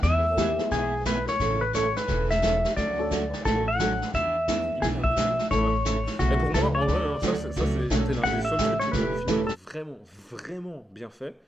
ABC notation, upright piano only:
X:1
M:4/4
L:1/8
Q:"Swing" 1/4=175
K:Amix
V:1 name="Upright piano"
z2 [G,_B,_EG] [^G,=B,=E^G]2 z3 | z6 [A,CEA] z | z [CDFA] z4 [CDFA] z | z2 [B,DE^G]3 z3 |
[A,CEA] z4 z [A,CEB]2 | z6 [CDFA] z | z6 [A,CEGA] z |]